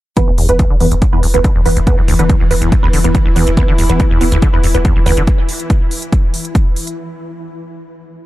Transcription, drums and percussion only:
0.17 kick, closed hi-hat
0.38 open hi-hat
0.49 closed hi-hat
0.59 kick, closed hi-hat
0.80 open hi-hat
0.91 closed hi-hat
1.02 kick, closed hi-hat
1.23 open hi-hat
1.34 closed hi-hat
1.44 kick, closed hi-hat
1.66 open hi-hat
1.77 closed hi-hat
1.87 kick, closed hi-hat
2.08 open hi-hat
2.19 closed hi-hat
2.29 kick, closed hi-hat
2.51 open hi-hat
2.62 closed hi-hat
2.72 kick, closed hi-hat
2.93 open hi-hat
3.04 closed hi-hat
3.15 kick, closed hi-hat
3.36 open hi-hat
3.47 closed hi-hat
3.57 kick, closed hi-hat
3.78 open hi-hat
3.89 closed hi-hat
4.00 kick, closed hi-hat
4.21 open hi-hat
4.32 closed hi-hat
4.42 kick, closed hi-hat
4.63 open hi-hat
4.74 closed hi-hat
4.85 kick, closed hi-hat
5.06 open hi-hat
5.17 closed hi-hat
5.27 kick, closed hi-hat
5.49 open hi-hat
5.60 closed hi-hat
5.70 kick, closed hi-hat
5.91 open hi-hat
6.02 closed hi-hat
6.12 kick, closed hi-hat
6.34 open hi-hat
6.45 closed hi-hat
6.55 kick, closed hi-hat
6.76 open hi-hat
6.87 closed hi-hat

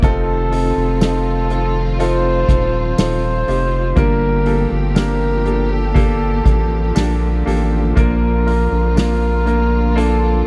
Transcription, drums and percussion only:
0.02 kick, hi-hat pedal, open hi-hat
0.52 hi-hat pedal, open hi-hat
1.01 snare, hi-hat pedal, open hi-hat, tambourine
1.50 hi-hat pedal, open hi-hat
1.99 hi-hat pedal, open hi-hat
2.49 kick, hi-hat pedal, open hi-hat
2.98 snare, hi-hat pedal, open hi-hat, tambourine
3.48 hi-hat pedal, open hi-hat
3.96 kick, hi-hat pedal, open hi-hat
4.46 hi-hat pedal, open hi-hat
4.95 snare, hi-hat pedal, open hi-hat, tambourine
5.46 hi-hat pedal, open hi-hat
5.96 kick, hi-hat pedal, open hi-hat
6.46 kick, hi-hat pedal, open hi-hat
6.96 snare, hi-hat pedal, open hi-hat, tambourine
7.47 hi-hat pedal, open hi-hat
7.97 kick, hi-hat pedal, open hi-hat
8.47 hi-hat pedal, open hi-hat
8.97 snare, hi-hat pedal, open hi-hat, tambourine
9.47 hi-hat pedal, open hi-hat
9.97 hi-hat pedal, open hi-hat

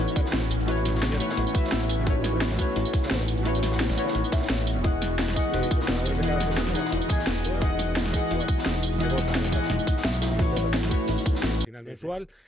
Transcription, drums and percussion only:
0.08 tambourine
0.16 kick, closed hi-hat, tambourine
0.26 snare
0.33 snare, closed hi-hat
0.51 closed hi-hat, open hi-hat, tambourine
0.60 closed hi-hat
0.68 closed hi-hat
0.77 closed hi-hat
0.85 snare, closed hi-hat, tambourine
0.95 snare
1.03 snare, closed hi-hat
1.12 snare
1.20 closed hi-hat, tambourine
1.29 snare
1.37 closed hi-hat
1.47 tambourine
1.55 kick, closed hi-hat, tambourine
1.64 snare
1.72 snare, closed hi-hat
1.89 closed hi-hat, open hi-hat, tambourine
2.07 kick, closed hi-hat
2.24 snare, closed hi-hat, tambourine
2.41 snare, closed hi-hat
2.50 snare
2.59 kick, closed hi-hat, tambourine
2.76 closed hi-hat
2.85 tambourine
2.93 kick, closed hi-hat, tambourine
3.03 snare
3.11 snare, closed hi-hat
3.28 closed hi-hat, open hi-hat, tambourine
3.38 closed hi-hat
3.45 closed hi-hat
3.55 closed hi-hat, tambourine
3.63 snare, closed hi-hat, tambourine
3.72 snare
3.80 snare, closed hi-hat
3.89 snare
3.97 closed hi-hat, tambourine
4.07 snare
4.15 closed hi-hat
4.24 tambourine
4.32 kick, snare, closed hi-hat, tambourine
4.42 snare
4.49 snare, closed hi-hat
4.67 closed hi-hat, open hi-hat, tambourine
4.84 kick, closed hi-hat
5.01 snare, closed hi-hat, tambourine
5.19 snare, closed hi-hat
5.28 snare
5.36 kick, closed hi-hat, tambourine
5.53 closed hi-hat
5.63 tambourine
5.71 kick, closed hi-hat, tambourine
5.80 snare
5.88 snare, closed hi-hat
6.06 closed hi-hat, open hi-hat, tambourine
6.15 closed hi-hat
6.23 closed hi-hat
6.32 closed hi-hat
6.40 snare, closed hi-hat, tambourine
6.50 snare
6.57 snare, closed hi-hat
6.67 snare
6.75 closed hi-hat, tambourine
6.85 snare
6.92 closed hi-hat
7.02 tambourine
7.09 kick, closed hi-hat, tambourine
7.19 snare
7.27 snare, closed hi-hat
7.44 closed hi-hat, open hi-hat, tambourine
7.62 kick, closed hi-hat
7.79 snare, closed hi-hat, tambourine
7.96 snare, closed hi-hat
8.06 snare
8.14 kick, closed hi-hat, tambourine
8.31 closed hi-hat
8.40 tambourine
8.48 kick, closed hi-hat, tambourine
8.58 snare
8.66 snare, closed hi-hat
8.83 closed hi-hat, open hi-hat, tambourine
8.92 closed hi-hat
9.00 closed hi-hat
9.09 closed hi-hat, tambourine
9.17 snare, closed hi-hat, tambourine
9.27 snare
9.35 snare, closed hi-hat
9.44 snare, tambourine
9.52 kick, closed hi-hat, tambourine
9.62 snare
9.70 snare, closed hi-hat
9.79 tambourine
9.87 kick, closed hi-hat, tambourine
9.97 snare
10.04 snare, closed hi-hat
10.14 tambourine
10.22 snare, closed hi-hat, open hi-hat, tambourine
10.39 kick, closed hi-hat, ride
10.56 snare, closed hi-hat, ride, tambourine
10.74 snare, closed hi-hat, ride
10.83 snare
10.91 kick, closed hi-hat, ride, tambourine
11.08 closed hi-hat, ride
11.18 tambourine
11.26 kick, closed hi-hat, ride, tambourine
11.35 snare
11.43 snare, closed hi-hat, ride
11.60 closed hi-hat, open hi-hat, ride, tambourine

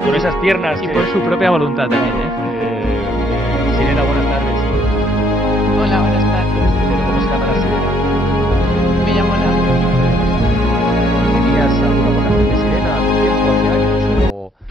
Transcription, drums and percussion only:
2.84 taiko
3.55 taiko
4.73 taiko
6.62 taiko
8.51 taiko
9.69 taiko mid
9.93 taiko mid
10.17 taiko low
10.40 taiko
12.29 taiko
14.18 taiko

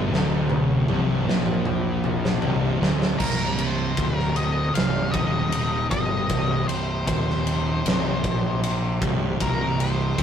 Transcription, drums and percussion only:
0.14 snare
0.50 high tom
0.88 mid tom
1.29 snare
1.46 mid tom
1.65 mid tom
2.04 mid tom
2.25 snare
2.42 floor tom
2.83 snare
3.02 snare
3.20 kick, crash
3.59 ride
3.97 kick, ride
4.19 snare
4.36 ride
4.75 snare, ride
5.14 kick, ride
5.52 ride
5.91 kick, ride
6.30 kick, ride
6.69 ride
7.08 kick, ride
7.30 snare
7.47 ride
7.86 snare, ride
8.24 kick, ride
8.63 ride
9.02 kick, ride
9.40 kick, ride
9.80 ride
10.18 kick, ride

